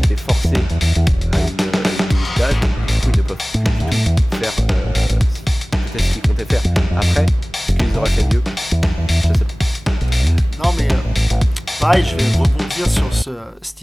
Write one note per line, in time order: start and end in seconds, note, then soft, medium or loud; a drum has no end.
0.03 kick loud
0.03 closed hi-hat loud
0.18 closed hi-hat soft
0.29 kick medium
0.29 open hi-hat loud
0.44 0.64 E2 loud
0.44 closed hi-hat soft
0.55 kick loud
0.55 snare loud
0.55 closed hi-hat loud
0.70 0.79 E2 loud
0.70 closed hi-hat soft
0.81 0.93 E2 medium
0.81 open hi-hat medium
0.95 1.05 E2 medium
0.95 closed hi-hat soft
1.07 1.35 E1 medium
1.07 kick loud
1.07 closed hi-hat loud
1.21 closed hi-hat soft
1.33 1.45 E2 medium
1.33 kick medium
1.33 snare medium
1.33 open hi-hat loud
1.48 closed hi-hat soft
1.59 snare medium
1.59 closed hi-hat loud
1.74 snare medium
1.74 closed hi-hat soft
1.85 snare loud
1.85 open hi-hat medium
1.99 snare medium
1.99 closed hi-hat soft
2.10 kick loud
2.10 closed hi-hat medium
2.10 crash medium
2.25 closed hi-hat soft
2.36 kick medium
2.36 open hi-hat loud
2.51 2.71 A1 medium
2.51 closed hi-hat medium
2.62 kick loud
2.62 snare loud
2.62 closed hi-hat medium
2.77 2.86 A1 medium
2.88 3.00 A1 medium
2.88 open hi-hat medium
3.02 3.12 A1 medium
3.02 closed hi-hat soft
3.14 kick loud
3.14 closed hi-hat medium
3.28 closed hi-hat soft
3.40 open hi-hat loud
3.54 3.82 A2 medium
3.54 closed hi-hat medium
3.66 kick loud
3.66 snare loud
3.66 closed hi-hat medium
3.80 3.90 E2 loud
3.80 closed hi-hat soft
3.91 4.04 A2 loud
3.91 open hi-hat medium
4.06 4.15 E2 medium
4.06 closed hi-hat medium
4.17 kick loud
4.17 closed hi-hat medium
4.32 snare soft
4.32 closed hi-hat soft
4.43 open hi-hat loud
4.58 4.78 A1 medium
4.58 closed hi-hat soft
4.69 kick loud
4.69 snare loud
4.69 closed hi-hat medium
4.84 4.93 A1 loud
4.95 5.07 A1 medium
4.95 open hi-hat medium
5.09 5.19 A1 medium
5.09 closed hi-hat soft
5.21 kick loud
5.21 closed hi-hat medium
5.35 closed hi-hat soft
5.47 kick medium
5.47 open hi-hat loud
5.61 closed hi-hat medium
5.73 kick loud
5.73 snare loud
5.73 closed hi-hat medium
5.87 closed hi-hat soft
5.99 6.11 F1 medium
5.99 open hi-hat medium
6.13 closed hi-hat soft
6.24 kick loud
6.24 closed hi-hat medium
6.39 closed hi-hat soft
6.50 kick medium
6.50 open hi-hat loud
6.65 6.85 F2 medium
6.65 closed hi-hat medium
6.76 kick loud
6.76 snare loud
6.76 closed hi-hat medium
6.90 7.00 F2 loud
7.02 7.14 F2 medium
7.02 open hi-hat medium
7.16 7.26 F2 medium
7.16 closed hi-hat soft
7.28 kick loud
7.28 closed hi-hat medium
7.42 closed hi-hat soft
7.54 open hi-hat loud
7.68 7.95 F1 medium
7.68 closed hi-hat soft
7.79 kick loud
7.79 snare loud
7.79 closed hi-hat medium
7.94 8.03 D3 loud
7.94 closed hi-hat soft
8.05 8.17 F1 loud
8.05 open hi-hat medium
8.20 8.29 C2 medium
8.20 closed hi-hat soft
8.31 kick loud
8.31 closed hi-hat medium
8.46 snare soft
8.46 closed hi-hat soft
8.57 open hi-hat loud
8.71 8.92 E2 medium
8.71 closed hi-hat soft
8.83 kick loud
8.83 snare loud
8.83 closed hi-hat medium
8.97 9.07 E2 loud
9.09 9.21 E2 medium
9.09 open hi-hat medium
9.23 9.33 E2 medium
9.23 closed hi-hat soft
9.35 kick loud
9.35 closed hi-hat medium
9.49 closed hi-hat soft
9.60 kick medium
9.60 open hi-hat loud
9.75 closed hi-hat soft
9.86 kick loud
9.86 snare loud
9.86 closed hi-hat medium
10.01 10.27 B1 medium
10.01 closed hi-hat soft
10.12 open hi-hat medium
10.27 10.36 E2 loud
10.27 closed hi-hat soft
10.38 kick loud
10.38 closed hi-hat medium
10.53 closed hi-hat soft
10.64 kick medium
10.64 open hi-hat loud
10.78 10.98 A1 medium
10.78 closed hi-hat soft
10.90 kick loud
10.90 snare loud
10.90 closed hi-hat medium
11.04 11.14 A1 medium
11.16 11.28 A1 medium
11.16 open hi-hat medium
11.30 11.40 A1 medium
11.30 closed hi-hat soft
11.41 kick loud
11.41 closed hi-hat medium
11.56 closed hi-hat soft
11.68 open hi-hat loud
11.82 12.08 A2 medium
11.82 closed hi-hat soft
11.93 kick loud
11.93 snare loud
11.93 closed hi-hat medium
12.08 12.17 E2 medium
12.08 closed hi-hat soft
12.19 12.31 A2 loud
12.19 open hi-hat medium
12.34 12.43 E2 medium
12.34 closed hi-hat soft
12.45 kick loud
12.45 closed hi-hat medium
12.59 snare soft
12.59 closed hi-hat soft
12.71 open hi-hat loud
12.85 13.05 A1 medium
12.85 closed hi-hat medium
12.96 kick loud
12.96 snare loud
12.96 closed hi-hat medium
13.11 13.21 A1 loud